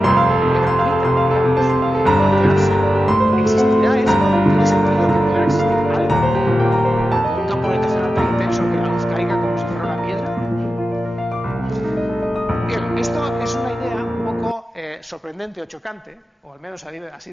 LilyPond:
<<
  \new Staff \with { instrumentName = "Grand piano" } { \time 4/4 \key bes \major \tempo 4 = 116 << { c'''8 r2. r8 | bes''8 r4. c'''8 r4. | bes''8 r2. r8 | bes''8 r4. a''8 r4. |
bes''8 r2. r8 | r4. r16 d'''16 r4. r16 ees'''16 | r4. r16 d'''8 r4. r16 | } \\ { r16 f''16 a'16 c16 a''16 c'''16 f''16 a'16 c'''16 f''16 a'16 c16 a''16 c'''16 f''16 a'16 | r16 d''16 g'16 d16 g''16 bes''16 d''16 g'16 r16 c''16 fis'16 a16 fis''16 c'''16 c''16 fis'16 | r16 d''16 f'16 d16 f''16 bes''16 d''16 f'16 bes''16 d''16 f'16 d16 f''16 bes''16 d''16 f'16 | r16 c''16 g'16 bes,16 g''16 bes''16 c''16 g'16 r16 ees''16 g'16 c16 g''16 a''16 ees''16 g'16 |
r16 d''16 f'16 f16 f''16 bes''16 d''16 f'16 bes''16 d''16 f'16 f16 f''16 bes''16 d''16 f'16 | r1 | r1 | } >> }
  \new Staff \with { instrumentName = "Grand piano" } { \time 4/4 \key bes \major <f,, f,>4 c'8 r8 c8 r8 c'8 r8 | <g,, g,>4 bes8 r8 a,4 c'8 r8 | <g,, g,>4 bes8 r8 d8 r8 bes8 r8 | <ees,, ees,>4 bes8 r8 f,4 a8 r8 |
<bes,, bes,>4 bes8 r8 f8 r8 bes8 r8 | bes,16 f16 bes16 f'16 d''16 bes'16 f''8 c,16 c16 a16 ees'16 ees''16 a'16 ees''8 | bes,,16 f,16 bes16 f'16 d''16 bes'16 f''8 f''16 bes'16 f'16 bes16 f,16 bes16 f,16 bes16 | }
>>